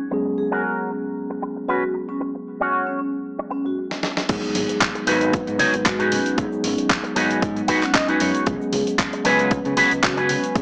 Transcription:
0.11 tine electric piano F#3 G#3 B3 C#4 G#4, muted clean electric guitar stroke
0.26 muted clean electric guitar stroke
0.38 vibraphone G#4
0.51 clean electric guitar C#4 F#4 A#4
1.30 muted clean electric guitar stroke
1.42 muted clean electric guitar stroke
1.56 muted clean electric guitar stroke
1.68 clean electric guitar C#4 F#4 B4, vibraphone F#4
1.94 muted clean electric guitar stroke
2.09 vibraphone C#4
2.20 muted clean electric guitar stroke
2.35 muted clean electric guitar stroke
2.61 clean electric guitar C#4 F#4 C#5
2.87 vibraphone C#4
2.99 vibraphone C#4
3.39 muted clean electric guitar stroke
3.50 vibraphone C#4, muted clean electric guitar stroke
3.64 vibraphone F#4, muted clean electric guitar stroke
3.91 snare
4.03 snare
4.17 snare
4.29 fingered electric bass G#1, tine electric piano F#3 G#3 B3 D#4 G#4, kick, closed hi-hat, crash, impact, shaker
4.44 shaker
4.55 fingered electric bass G#1, vibraphone G#4, open hi-hat, high conga
4.69 muted clean electric guitar stroke, closed hi-hat, shaker
4.81 kick, clap, closed hi-hat, shaker
4.95 muted clean electric guitar stroke, closed hi-hat, shaker
5.07 fingered electric bass G#1, tine electric piano F#3 G#3 B3 D#4 B4, clean electric guitar D#4 F#4 G#4 B4, open hi-hat
5.21 closed hi-hat, shaker
5.33 kick, closed hi-hat, shaker
5.47 fingered electric bass G#2, closed hi-hat, shaker
5.58 clean electric guitar D#4 F#4 G#4 C#5, open hi-hat, low conga
5.74 fingered electric bass G#1, closed hi-hat, shaker
5.85 fingered electric bass G#2, vibraphone F#4, kick, clap, closed hi-hat, shaker
5.99 clean electric guitar D#4 F#4 G#4 B4, closed hi-hat, high conga, shaker
6.12 vibraphone C#4, open hi-hat, low conga
6.26 closed hi-hat, shaker
6.37 fingered electric bass G#1, tine electric piano F#3 G#3 B3 D#4 G#4, kick, closed hi-hat, shaker
6.52 shaker
6.64 fingered electric bass G#1, vibraphone C#4, open hi-hat, high conga
6.78 muted clean electric guitar stroke, closed hi-hat, shaker
6.90 kick, clap, closed hi-hat, shaker
7.03 muted clean electric guitar stroke, closed hi-hat, shaker
7.15 fingered electric bass G#1, tine electric piano F#3 G#3 B3 D#4, clean electric guitar D#4 F#4 G#4 B4, open hi-hat
7.30 closed hi-hat, shaker
7.42 fingered electric bass G#2, kick, closed hi-hat, shaker
7.56 closed hi-hat, shaker
7.68 clean electric guitar D#4 F#4 G#4 B4 F#5, kick, open hi-hat
7.82 vibraphone C#4, clap, closed hi-hat, shaker
7.94 clean electric guitar D#5, muted clean electric guitar stroke, kick, clap, open hi-hat, shaker
8.08 clean electric guitar D#4 F#4 G#4 B4, closed hi-hat, high conga, shaker
8.20 fingered electric bass F#2, clean electric guitar C#5, open hi-hat
8.35 closed hi-hat, shaker
8.46 fingered electric bass C#2, tine electric piano F#3 G#3 B3 C#4 G#4, kick, closed hi-hat, shaker
8.62 shaker
8.73 fingered electric bass C#2, vibraphone G#4, open hi-hat, high conga
8.87 muted clean electric guitar stroke, closed hi-hat, shaker
8.99 kick, clap, closed hi-hat, shaker
9.13 muted clean electric guitar stroke, closed hi-hat, shaker
9.24 fingered electric bass C#2, tine electric piano F#3 G#3 B3 C#4 B4, clean electric guitar C#4 F#4 G#4 B4, open hi-hat
9.39 closed hi-hat, shaker
9.51 kick, closed hi-hat, shaker
9.65 fingered electric bass C#3, closed hi-hat, shaker
9.77 clean electric guitar C#4 F#4 G#4 B4, open hi-hat, low conga
9.91 fingered electric bass C#2, closed hi-hat, shaker
10.03 fingered electric bass C#3, vibraphone F#4, muted clean electric guitar stroke, kick, clap, closed hi-hat, shaker
10.17 clean electric guitar C#4 F#4 G#4 B4, closed hi-hat, high conga, shaker
10.29 open hi-hat, low conga
10.43 vibraphone C#4, closed hi-hat, shaker
10.55 fingered electric bass C#2, tine electric piano F#3 G#3 B3 C#4 G#4, kick, closed hi-hat, shaker

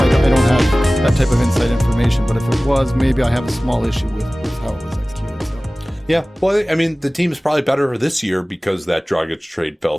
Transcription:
Already playing: analog synth pad D#3 F3 G#3 C4 F4
0.00 fingered electric bass F2, electric grand piano C4 D#4 F4 G4, lead electric guitar A#4, kick, closed hi-hat
0.12 fingered electric bass F1, kick, clap, closed hi-hat
0.24 closed hi-hat
0.36 fingered electric bass F2, electric grand piano C4 D#4 F4 G#4, lead electric guitar C5, open hi-hat
0.48 fingered electric bass F1, closed hi-hat
0.60 fingered electric bass F1, kick, snare, clap, closed hi-hat
0.72 electric grand piano C4 D#4 F4 G#4, closed hi-hat
0.84 fingered electric bass F2, lead electric guitar D#5, open hi-hat
0.96 fingered electric bass D#2, closed hi-hat
1.08 fingered electric bass A#1, analog synth pad F3 A#3 C#4 A#4 C#5, kick, closed hi-hat, crash
1.20 closed hi-hat
1.32 fingered electric bass A#1, closed hi-hat
1.44 fingered electric bass F2, closed hi-hat
1.56 fingered electric bass A#1, kick, snare, closed hi-hat
1.68 closed hi-hat
1.80 fingered electric bass A#1, kick, closed hi-hat
1.92 fingered electric bass A#1, closed hi-hat
2.04 fingered electric bass A#2, kick, closed hi-hat
2.16 closed hi-hat
2.28 fingered electric bass A#2, closed hi-hat
2.40 fingered electric bass A#2, closed hi-hat
2.52 fingered electric bass A#1, kick, snare, closed hi-hat
2.64 closed hi-hat
2.76 fingered electric bass A#1, closed hi-hat
2.88 fingered electric bass A#1, closed hi-hat
3.00 fingered electric bass D#2, analog synth pad G3 D#4 D#5, kick, closed hi-hat
3.12 closed hi-hat
3.24 fingered electric bass D#2, closed hi-hat
3.36 fingered electric bass D#2, closed hi-hat
3.48 fingered electric bass A#1, kick, snare, closed hi-hat
3.60 closed hi-hat
3.72 fingered electric bass A#1, closed hi-hat
3.84 fingered electric bass A#1, kick, closed hi-hat
3.96 fingered electric bass D#2, kick, closed hi-hat
4.08 closed hi-hat
4.20 fingered electric bass A#1, closed hi-hat
4.32 fingered electric bass D#2, closed hi-hat
4.44 fingered electric bass A#1, kick, snare, closed hi-hat
4.56 closed hi-hat
4.68 fingered electric bass D#2, closed hi-hat
4.80 fingered electric bass D#2, closed hi-hat
4.92 fingered electric bass G#1, analog synth pad G#3 C4, kick, closed hi-hat
5.04 closed hi-hat
5.16 fingered electric bass G#1, closed hi-hat
5.28 fingered electric bass D#2, closed hi-hat
5.40 fingered electric bass G#1, kick, snare, closed hi-hat
5.52 closed hi-hat
5.64 fingered electric bass G#1, kick, closed hi-hat
5.76 fingered electric bass G#1, closed hi-hat
5.88 fingered electric bass G#2, kick, closed hi-hat
6.00 closed hi-hat
6.12 fingered electric bass G#2, closed hi-hat
6.24 fingered electric bass G#2, closed hi-hat
6.36 fingered electric bass G#1, kick, snare, closed hi-hat
6.48 closed hi-hat
6.60 fingered electric bass G#1, closed hi-hat
6.72 fingered electric bass G#1, closed hi-hat
6.84 fingered electric bass F1, analog synth pad F3 G#4, kick, closed hi-hat
6.96 closed hi-hat
7.08 fingered electric bass F1, closed hi-hat
7.20 fingered electric bass F1, closed hi-hat
7.32 fingered electric bass F2, kick, snare, closed hi-hat
7.44 closed hi-hat
7.56 fingered electric bass F2, closed hi-hat
7.68 fingered electric bass F2, kick, closed hi-hat
7.80 fingered electric bass F1, kick, closed hi-hat
7.92 closed hi-hat
8.04 fingered electric bass D#2, closed hi-hat
8.16 fingered electric bass F1, closed hi-hat
8.28 fingered electric bass F1, kick, snare, closed hi-hat
8.40 closed hi-hat
8.52 fingered electric bass F1, closed hi-hat
8.64 fingered electric bass C2, closed hi-hat

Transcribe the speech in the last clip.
I, don't, I don't have that type of inside information, but if it was, maybe I have a small issue with with how it was executed. So yeah, well, I mean, the team's probably better this year because that Dragic trade fell